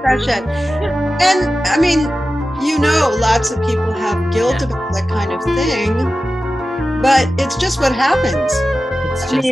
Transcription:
0.06 G#1 G#3
0.10 G#4
0.21 B3 B4
0.26 A#3 B3 D#4 G#4 A#4 B4
0.46 D#2 D4 D5
0.67 B3 D#4 G#4 B4 D#5
0.79 D#4 D#5
0.85 G#1 D4 D5
1.05 B3 D#4 G#4 B4
1.24 B3 D#4 G#4 B4
1.41 A#1
1.63 A#3 D4 F4 A#4
1.81 A#1
2.02 A#3 D4 F4 A#4
2.20 C2
2.39 C4 E4 G4 C5
2.57 C4 E4 G4 C5
2.78 F2 A5
2.82 A4
2.97 A3 C4 F4 A4
3.01 C5 C6
3.17 C2 A#4 C5 A#5
3.23 C6
3.28 A#4
3.32 A#5
3.37 A3 C4 F4 A4
3.42 A5
3.50 A#4
3.55 F2 A4 A#5
3.61 A5
3.76 A3 C4 F4 A4
3.94 A3 C4 F4 F#4 A4 F#5
4.12 F2 F4 F5
4.33 A3 C4 F4 A4
4.51 C2
4.71 A3 C4 F4 A4
4.90 F2
5.10 A3 C4 F4 A4
5.27 A3 C4 F4 A4
5.45 A#1 F4 F5
5.66 A#3 C#4 F4 A#4 A#5
5.85 F2 A4 A5
6.03 A#3 C#4 F4 F#4 A#4 F#5
6.23 A#1 F#4 F#5
6.41 A#3 C#4 F4 F#4 A#4 F#5
6.59 A#3 C#4 F4 A#4 F5
6.78 A#1 D#4 D#5
6.98 A#3 C#4 F4 A#4
7.17 F2
7.38 A#3 C#4 F4 A#4
7.57 A#1
7.77 A#3 C#4 F4 A#4
7.94 A#3 C#4 F4 A#4
8.10 F1 C5 C6
8.33 A3 C4 F4 A4 D#5 D#6
8.50 C2 C#5 C#6
8.71 A3 C4 F4 A4 C5 C6
8.90 F1 C5 C6
9.10 A3 C4 F4 A4
9.27 A3 C4 F4 A4

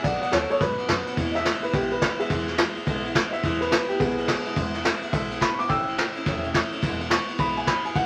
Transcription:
0.03 B1 B2 F#3 B3 D#4 F#4 D5 F#5, kick, ride
0.21 B3 D#4 F#4 D5 F#5, muted upright bass stroke, ride
0.31 D#2 F#3 B3 A4 C#5, snare, ride
0.50 B3 D#4 F#4 A4 C#5, muted upright bass stroke, ride
0.61 G#2 B2 F#3 B3 D#4 F#4 B4, kick, snare, ride
0.78 B3 D#4 F#4, muted upright bass stroke, ride
0.88 F#2 F#3 D#4 F#4, kick, snare, ride
1.06 B3 D#4 F#4, muted upright bass stroke, ride
1.17 E2 B2 E3 G#3 B3 E4, kick, ride
1.31 D#5
1.35 E3 G#3 B3 E4 E5, snare, ride
1.45 E3 G#3 B3 E4, snare, ride
1.63 E3 G#3 B3 E4 B4, muted upright bass stroke, ride
1.73 B1 E2 B2 E3 G#3 B3 E4 G4, kick, snare, ride
1.91 E3 G#3 B3 E4 B4, ride
2.01 E3 G#3 B4, kick, snare, ride
2.19 E3 G#3 B3 E4 G#4 E5, muted upright bass stroke, ride
2.30 E2 B2 E3 G#3 B3 E4, kick, snare, ride
2.47 E3 G#3 B3 E4, snare, ride
2.57 E3 G#3 B3 E4, snare, ride
2.75 E3 G#3 B3 E4, muted upright bass stroke, ride
2.86 B1 E2 B2 E3 G#3 B3 E4, kick, ride
3.03 E3 G#3 B3 E4, ride
3.15 E3 G#3 B3 E4, kick, snare, ride
3.28 D#5
3.32 E3 G#3 B3 E4 E5, muted upright bass stroke, ride
3.43 E2 B2 E3 G#3 B3 E4, kick, ride
3.61 E3 G#3 B3 E4 B4, snare, ride
3.71 E3 G#3 B3 E4 B4, snare, ride
3.88 E3 G#3 B3 E4 G4, muted upright bass stroke, ride
4.00 B1 E2 B2 E3 G#3 B3 E4 G#4, kick, ride
4.17 E3 G#3 B3 E4, ride
4.27 E3 G#3 B3 E4, kick, snare, ride
4.45 E3 G#3 B3 E4, muted upright bass stroke, ride
4.56 E2 B2 E3 G#3 B3 E4, kick, ride
4.73 E3 G#3 B3 E4, snare, ride
4.84 E3 G#3 B3 E4, snare, ride
5.01 E3 G#3 B3 E4, muted upright bass stroke, ride
5.12 B1 E2 B2 E3 G#3 B3 E4 E5, kick, snare, ride
5.30 E3 G#3 B3 E4, ride
5.40 E3 G#3 B3 E4 B5, kick, snare, ride
5.54 B3 E4 C#6
5.59 E3 G#3 D6, muted upright bass stroke, ride
5.69 A1 A2 E3 A3 C#4 E4 G5 E6, kick, snare, ride
5.87 A3 C#4 E4, ride
5.97 E3 A3 C#4, snare, ride
6.16 A3 C#4 E4, muted upright bass stroke, ride
6.26 E1 A2 E3 A3 C#4 E4, kick, snare, ride
6.43 A3 C#4 E4, ride
6.54 E3 A3 C#4 E4, kick, snare, ride
6.71 A3 C#4 E4, muted upright bass stroke, ride
6.82 E1 E2 B2 E3 G#3 B3 E4, kick, snare, ride
6.99 E3 G#3 B3 E4, ride
7.10 E3 G#3 B3 C#6, snare, ride
7.27 E3 G#3 B3 E4, muted upright bass stroke, ride
7.38 B1 E2 B2 E3 G#3 B3 E4 B5, kick, ride
7.55 E3 G#3 B3 E4 G#5, ride
7.66 E3 E4 B5, kick, snare, ride
7.84 E3 G#3 B3 E4 G#5, muted upright bass stroke, ride
7.95 E1 E2 B2 E3 G#3 B3 E4 F#5, kick, ride

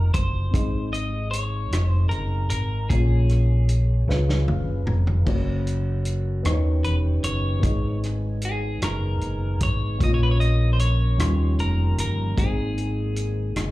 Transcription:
Already playing: F1 A#2 A#3 D#4 F#4 A#4 D#5
0.14 F#1 C5, kick, closed hi-hat
0.51 G#1 G#2 C3 D#4 G#4, kick, closed hi-hat
0.55 D#5
0.93 D#5, closed hi-hat
1.31 C#5, closed hi-hat
1.71 F1, cross-stick, closed hi-hat
1.88 C5
2.09 F#1 A#4, closed hi-hat
2.50 G#1 A#4, closed hi-hat
2.90 A#1 A#2 A#3 C#4 F4 G#4 C#5, kick, closed hi-hat
3.29 cross-stick, closed hi-hat
3.69 closed hi-hat
4.07 C#2 C#3 G#3 C#4 F4 B4, snare
4.29 snare
4.47 F#1 F5, high tom
4.86 F1 A#5, mid tom
5.07 floor tom
5.25 F#1 C#3 F#3 A#3 C#4 F#4 C#5, kick, crash
5.67 closed hi-hat
6.05 closed hi-hat
6.43 D#2 D#3 B3 C#4 D#4 G4 C5, cross-stick, closed hi-hat
6.52 C#5
6.84 E1 B4, closed hi-hat
7.23 F#1 C#5, closed hi-hat
7.60 G#1 G#2 G#3 B3 D#4 G#4, kick, closed hi-hat
7.65 D#5
8.03 cross-stick, closed hi-hat
8.42 G#4, closed hi-hat
8.82 F#1 A#4, cross-stick, closed hi-hat
9.20 F#1, closed hi-hat
9.60 G#1 C#5, kick, closed hi-hat
9.99 A#1 A#2 F3 A#3 C#4 F4 A#4 C#5, kick, closed hi-hat
10.04 D#5
10.14 C#5
10.23 B4
10.31 C#5
10.40 D#5, closed hi-hat
10.73 C5
10.79 C#5, closed hi-hat
11.18 D#2 D#3 G3 A#3 C#4 F4 G4 C6, cross-stick, closed hi-hat
11.58 F1 A#4, closed hi-hat
11.98 G1 A#4, closed hi-hat
12.36 G#1 G#2 D#3 G#3 C4 D#4 G#4, kick, closed hi-hat
12.40 C5
12.78 closed hi-hat
13.16 closed hi-hat
13.56 F#1, cross-stick, closed hi-hat

